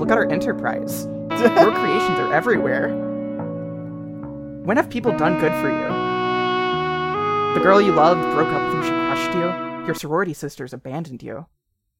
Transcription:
<<
  \new Staff \with { instrumentName = "Tenor saxophone" } { \time 6/8 \key b \dorian \tempo 4. = 48 r4. e'8 fis'4 | r2. | dis'4 fis'4. gis'8~ | gis'8 fis'4 e'4 r8 | }
  \new Staff \with { instrumentName = "Tine electric piano" } { \time 6/8 \key b \dorian <b, a d' cis''>2. | <b, a d' cis''>2. | <cis b dis' dis''>2. | <cis b dis' e' b'>2. | }
  \new Staff \with { instrumentName = "Fingered electric bass" } { \clef bass \time 6/8 \key b \dorian b,,4 a,,2 | b,,4 a,,4 cis,8 gis,,8 | cis,4 b,,4 dis,8 gis,,8 | cis,4 b,,2 | }
>>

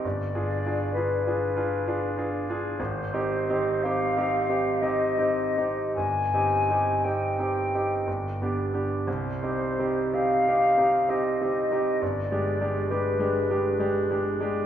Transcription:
<<
  \new Staff \with { instrumentName = "Flute" } { \time 3/4 \key c \minor \tempo 4 = 64 d''4 b'4. r8 | c''4 f''4 ees''4 | aes''4 g''4. r8 | c''4 f''4 ees''4 |
d''4 b'4. r8 | }
  \new Staff \with { instrumentName = "Grand piano" } { \time 3/4 \key c \minor \tuplet 3/2 { g,,8 <d' f' aes'>8 <d' f' aes'>8 <d' f' aes'>8 <d' f' aes'>8 <d' f' aes'>8 <d' f' aes'>8 <d' f' aes'>8 <d' f' aes'>8 } | \tuplet 3/2 { aes,,8 <c' ees' g'>8 <c' ees' g'>8 <c' ees' g'>8 <c' ees' g'>8 <c' ees' g'>8 <c' ees' g'>8 <c' ees' g'>8 <c' ees' g'>8 } | \tuplet 3/2 { g,,8 <c' ees' g'>8 <c' ees' g'>8 <c' ees' g'>8 <c' ees' g'>8 <c' ees' g'>8 g,,8 <b d' g'>8 <b d' g'>8 } | \tuplet 3/2 { c,8 <c' ees' g'>8 <c' ees' g'>8 <c' ees' g'>8 <c' ees' g'>8 <c' ees' g'>8 <c' ees' g'>8 <c' ees' g'>8 <c' ees' g'>8 } |
\tuplet 3/2 { g,,8 <aes d' g'>8 <aes d' g'>8 <aes d' g'>8 <aes d' g'>8 <aes d' g'>8 <aes d' g'>8 <aes d' g'>8 <aes d' g'>8 } | }
>>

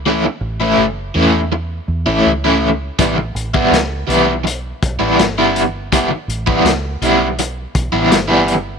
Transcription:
<<
  \new Staff \with { instrumentName = "Overdriven electric guitar" } { \time 4/4 \key e \dorian \tempo 4 = 82 <e a cis' e'>16 r8 <e a cis' e'>16 r8 <e a cis' e'>16 r4 <e a cis' e'>16 r16 <e a cis' e'>16 r8 | <e g b e'>16 r8 <e g b e'>16 r8 <e g b e'>16 r4 <e g b e'>16 r16 <e g b e'>16 r8 | <e g b e'>16 r8 <e g b e'>16 r8 <e g b e'>16 r4 <e g b e'>16 r16 <e g b e'>16 r8 | }
  \new Staff \with { instrumentName = "Fingered electric bass" } { \clef bass \time 4/4 \key e \dorian cis,8 a,,8 fis,,8 e,4 e,16 a,,16 cis,4 | a,,8 a,,8 cis,8 b,,4 b,,16 a,,16 g,,4~ | g,,8 a,,8 cis,8 b,,4 b,,16 a,,16 g,,4 | }
  \new DrumStaff \with { instrumentName = "Drums" } \drummode { \time 4/4 r4 r4 r4 r4 | <hh bd>8 hh16 bd16 <hh sn>8 hh8 hh8 <hh bd>8 <hh sn>8 hh8 | <hh bd>8 hh16 bd16 <hh sn>8 hh8 hh8 <hh bd>8 <hh sn>8 hh8 | }
>>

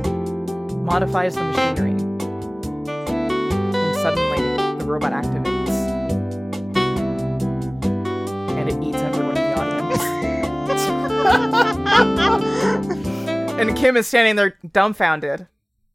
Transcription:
<<
  \new Staff \with { instrumentName = "Tenor saxophone" } { \time 4/4 \key c \lydian \tempo 4 = 138 r2. g'8 c'8 | r2 r8 d'8 e'8 fis'8 | g'8 b'8 d''8 c''8 b'8 g'8 r4 | r8 fis'8 e'4 r4. fis'8 |
e'4 r4. fis'8 g'4 | r8 c'8 d'8 e'8 d'8 f'4 e'8 | f'8 g'8 f'8 a'4 f'8 g'8 a'8 | g'8 a'4 r4 e'8 d'8 r8 | }
  \new Staff \with { instrumentName = "Nylon-string guitar" } { \time 4/4 \key c \lydian << { <a e' g'>4 <a e' g'>4 <a e' g'>4 r8 <b e' a'>8~ | <b e' a'>4 <b e' a'>2 <b e' a'>4 | <b fis' a'>2 <b fis' a'>4. <g b e'>8~ | <g b e'>4 <g b e'>4 <g b e'>4. <g b e'>8~ |
<g b e'>4 <g b e'>8 r8 <g b e'>4 r8 <a c' f'>8~ | <a c' f'>4 <a c' f'>8 r8 <a c' f'>4 r8 <a c' f'>8~ | <a c' f'>4 <a c' f'>4 <a c' f'>4. <g c' e'>8~ | <g c' e'>4 <g c' e'>4 <g c' e'>4. <b e' a'>8 | } \\ { f2 c2 | g2 d2 | g2 d2 | c2 g,2 |
c2 g,2 | d2 d2 | d2 d2 | d2 a,2 | } >> }
  \new Staff \with { instrumentName = "Upright bass" } { \clef bass \time 4/4 \key c \lydian f,4. c,8 c,8 r8 f,4 | g,4. d,8 d,8 r8 d,4 | g,4. d,8 d,8 r8 d,4 | c,8 c,4. g,4. c,8 |
c,8 c,4. g,4. c,8 | d,8 d,4. f,4. d,8 | d,8 d,4. f,4 e,8 d,8 | d,8 d,4. a,,4. d,8 | }
  \new DrumStaff \with { instrumentName = "Drums" } \drummode { \time 4/4 <hh bd ss>8 hh8 hh8 <hh bd>8 <hh bd ss>8 hh8 hh8 <hh bd ss>8 | <hh bd>8 hh8 <hh ss>8 <hh bd>8 <hh bd>8 hh8 <hh ss>8 <hh bd>8 | <hh bd ss>8 hh8 hh8 <hh bd>8 <hh bd ss>8 hh8 hh8 <hh bd ss>8 | <hh bd>8 hh8 <hh ss>8 <hh bd>8 <hh bd>8 hh8 <hh ss>8 <hh bd>8 |
<hh bd ss>8 hh8 hh8 <hh bd>8 <hh bd ss>8 hh8 hh8 <hh bd ss>8 | <hh bd>8 hh8 <hh ss>8 <hh bd>8 <hh bd>8 hh8 <hh ss>8 <hh bd>8 | <hh bd ss>8 hh8 hh8 <hh bd>8 <hh bd ss>8 hh8 hh8 <hh bd ss>8 | <hh bd>8 hh8 <hh ss>8 <hh bd>8 <hh bd>8 hh8 <hh ss>8 <hh bd>8 | }
>>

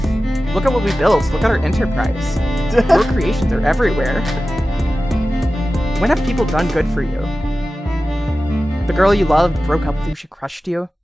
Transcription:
<<
  \new Staff \with { instrumentName = "String section" } { \time 4/4 \key d \minor \tempo 4 = 142 << { e''1~ | e''1 | f''1~ | f''1 |
f''1~ | f''1 | } \\ { <c' a'>1~ | <c' a'>1~ | <c' a'>1~ | <c' a'>1 |
<d' a'>1~ | <d' a'>1 | } >> }
  \new Staff \with { instrumentName = "Cello" } { \time 4/4 \key d \minor a8 c'8 d'8 d'4 e'8 d'8 r8 | a8 c'8 d'8 d'4 c'4 d'8 | a8 c'8 d'8 d'4 e'8 d'8 r8 | a8 c'8 d'8 d'4 c'4 d'8 |
a8 c'8 d'8 d'4 e'8 d'8 r8 | a8 c'8 d'8 d'4 c'4 d'8 | }
  \new Staff \with { instrumentName = "Synth keys" } { \clef bass \time 4/4 \key d \minor c8 c8 e8 c'8 c8 c8 c'8 c'8 | c8 c8 e8 c'8 c8 c8 c'8 c'8 | c8 c8 f8 c'8 c8 c8 c'8 c'8 | c8 c8 f8 c'8 c8 c8 c'8 c'8 |
d8 d8 f8 d'8 d8 d8 d'8 d'8 | d8 d8 f8 d'8 d8 d8 d'8 d'8 | }
  \new Staff \with { instrumentName = "808-style bass" } { \clef bass \time 4/4 \key d \minor d,,4. a,,8~ a,,32 d,,8~ d,,32 c,,8 d,,16 d,8 | d,,8 a,,16 a,,8 c,,16 d,,4.~ d,,16 d,,8 f,,16 | d,,2~ d,,8. d,,8 d,,16 d,,8 | d,,8. a,,8. d,,2~ d,,8 |
d,,8. a,,16. d,,16. d,,8 r8 a,,4 d,8~ | d,8. a,,8 c,,16 d,,4 a,,8. d,,8 f,,16 | }
  \new DrumStaff \with { instrumentName = "Drums" } \drummode { \time 4/4 <hh bd>8. hh16 r8 hh8 <hc hh>16 ss16 hh16 <hh bd>16 r16 <hh bd>8. | <hh bd>8. <hh bd>16 r8 <hh bd>8 hh8. hh16 hc16 bd16 hh8 | <hh bd>8. hh16 r8 hh8 <hc hh>16 ss16 hh16 <hh bd>16 r16 <hh bd>8. | <hh bd>8. <hh bd>16 r8 <hh bd>8 <hh sn>16 sn16 sn16 <hh sn>16 <hh sn>16 sn16 <hho sn>16 sn16 |
r4 r4 r4 r4 | r4 r4 r4 r4 | }
>>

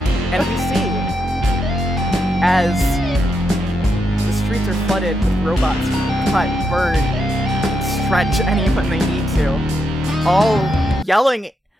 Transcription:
<<
  \new Staff \with { instrumentName = "Lead electric guitar" } { \time 4/4 \key c \minor \tempo 4 = 87 r8 ais''16 g''4. eis''8 g''8. eis''8~ | eis''8 r2. r8 | r8 bes''16 g''4. f''8 g''8. g''8~ | g''8 r2 ees'8 c'4 | }
  \new Staff \with { instrumentName = "Distorted electric guitar" } { \clef bass \time 4/4 \key c \minor <eis, eis>4 <fis, fis>8 eis,8 <eis, eis>4 <fis, fis>4 | <cis cis'>8 <eis, eis>4 <gis, gis>2 <fis, fis>8 | <c, c>4 <des, des>8 c,8 <c, c>4 <des, des>4 | <aes, aes>8 <c, c>4 <ees, ees>2 <des, des>8 | }
  \new Staff \with { instrumentName = "Distorted electric guitar" } { \clef bass \time 4/4 \key c \minor <eis, eis>4 <fis, fis>8 eis,8 <eis, eis>4 <fis, fis>4 | <cis cis'>8 <eis, eis>4 <gis, gis>2 <fis, fis>8 | <c, c>4 <des, des>8 c,8 <c, c>4 <des, des>4 | <aes, aes>8 <c, c>4 <ees, ees>2 <des, des>8 | }
  \new Staff \with { instrumentName = "Fingered electric bass" } { \clef bass \time 4/4 \key c \minor eis,,4 fis,,8 eis,,8 eis,,4 fis,,4 | cis,8 eis,,4 gis,,2 fis,,8 | c,,4 des,,8 c,,8 c,,4 des,,4 | aes,,8 c,,4 ees,,2 des,,8 | }
  \new DrumStaff \with { instrumentName = "Drums" } \drummode { \time 4/4 <cymc bd>8 <hh sn>8 <hh sn>8 hh16 hh16 <hh bd>8 hh16 sn16 <hh sn>8 hh8 | <hh bd>8 <hh bd>16 hh16 <hh sn>16 hh16 <hh bd>8 hh8 hh16 <hh sn>16 <hh sn>16 hh16 <hh bd>8 | <cymc bd>8 <hh sn>8 <hh sn>8 hh16 hh16 <hh bd>8 hh16 sn16 <hh sn>8 hh8 | <hh bd>8 <hh bd sn>16 hh16 <hh sn>16 hh16 <hh bd>8 hh8 hh16 hh16 sn16 tommh16 toml16 tomfh16 | }
>>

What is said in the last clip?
And we see as the streets are flooded with robots who can cut, burn, and stretch anyone they need to, all yelling